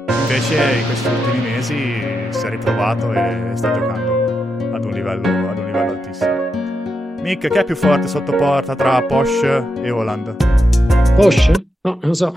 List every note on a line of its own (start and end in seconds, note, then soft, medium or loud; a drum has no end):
0.00 0.40 C#4 medium
0.00 0.15 F#4 medium
0.08 2.65 A#2 medium
0.08 0.22 C#4 medium
0.08 0.23 F4 medium
0.08 0.23 A#4 medium
0.08 0.23 C5 medium
0.08 downlifter medium
0.41 2.02 C#4 medium
0.57 0.70 C#4 medium
0.57 0.70 F4 medium
0.57 0.70 A#4 medium
0.57 0.70 C5 medium
0.57 0.67 F5 medium
0.73 1.69 F4 medium
1.05 1.19 C#4 medium
1.05 1.19 F4 medium
1.05 1.19 A#4 medium
1.05 3.62 C5 medium
1.05 1.19 C5 medium
1.05 1.16 D#5 medium
1.22 1.32 C#5 medium
1.38 3.95 A#3 medium
1.70 2.33 F4 medium
2.02 2.98 C#4 medium
2.34 3.30 F4 medium
2.34 2.45 C5 medium
2.66 5.25 A#2 medium
2.66 2.81 C#4 medium
2.66 2.81 F4 medium
2.66 2.81 A#4 medium
2.66 2.81 C5 loud
2.99 4.60 C#4 medium
3.15 3.28 C#4 medium
3.15 3.28 F4 medium
3.15 3.28 A#4 medium
3.15 3.29 C5 medium
3.15 3.26 F5 medium
3.31 4.27 F4 medium
3.63 3.77 C#4 medium
3.63 3.77 F4 medium
3.63 3.77 A#4 medium
3.63 5.31 C5 medium
3.63 3.78 C5 medium
3.63 3.74 D#5 medium
3.81 3.90 C#5 medium
3.95 6.53 A#3 medium
3.95 4.42 C5 loud
4.28 4.91 F4 medium
4.60 5.56 C#4 medium
4.92 5.31 F4 medium
5.24 7.81 F#3 medium
5.24 5.39 C#4 medium
5.24 5.39 F#4 medium
5.24 5.39 A#4 medium
5.24 5.39 C#5 medium
5.57 7.18 C#4 medium
5.74 5.86 C#4 medium
5.74 5.86 F#4 medium
5.74 5.87 A#4 medium
5.74 5.87 C#5 medium
5.74 5.84 F5 medium
5.89 6.85 F#4 medium
6.21 6.35 C#4 medium
6.21 6.35 F#4 medium
6.21 8.79 A#4 medium
6.21 6.36 A#4 medium
6.21 6.36 C#5 medium
6.21 6.32 D#5 medium
6.38 6.48 C#5 medium
6.54 9.11 A#3 medium
6.86 7.49 F#4 medium
7.18 8.14 C#4 medium
7.50 8.46 F#4 medium
7.50 7.61 A#4 medium
7.82 10.41 F#3 medium
7.82 7.97 C#4 medium
7.82 7.97 F#4 medium
7.82 7.97 A#4 medium
7.82 7.97 C#5 loud
8.15 9.76 C#4 medium
8.32 8.44 C#4 medium
8.32 8.45 F#4 medium
8.32 8.42 A#4 medium
8.32 8.45 A#4 medium
8.32 8.45 C#5 medium
8.47 9.43 F#4 medium
8.79 8.94 C#4 medium
8.79 8.94 F#4 medium
8.79 11.58 A#4 medium
8.79 8.94 A#4 medium
8.79 8.90 C#5 medium
8.79 8.94 C#5 medium
8.96 9.06 C#5 medium
9.11 11.58 A#3 medium
9.11 9.58 A#4 loud
9.44 10.07 F#4 medium
9.76 11.05 C#4 medium
10.09 10.48 F#4 medium
10.40 10.84 A#1 loud
10.40 11.58 A#2 medium
10.40 10.55 C#4 medium
10.40 10.55 F4 medium
10.40 10.55 A#4 medium
10.40 10.55 C5 loud
10.40 kick loud
10.40 shaker medium
10.58 shaker medium
10.73 11.36 F4 medium
10.73 closed hi-hat medium
10.73 shaker medium
10.90 11.18 A#1 medium
10.90 11.34 C#4 medium
10.90 11.34 F4 medium
10.90 11.34 A#4 medium
10.90 11.34 C5 medium
10.90 11.00 F5 medium
10.90 shaker medium
11.05 11.58 C#4 medium
11.05 shaker medium
11.22 shaker medium
11.37 11.53 C2 loud
11.37 11.58 C#4 medium
11.37 11.58 F4 medium
11.37 11.58 A#4 medium
11.37 11.58 C5 medium
11.37 11.48 D#5 medium
11.37 kick loud
11.37 closed hi-hat medium
11.37 shaker medium
11.55 11.58 C#5 medium
11.55 cross-stick loud
11.55 shaker medium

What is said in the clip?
Invece in questi ultimi mesi si è ritrovato e sta giocando ad un livello, ad un livello altissimo. Mick, che è più forte sotto porta tra Posh e Holland? Posh? No, non lo so.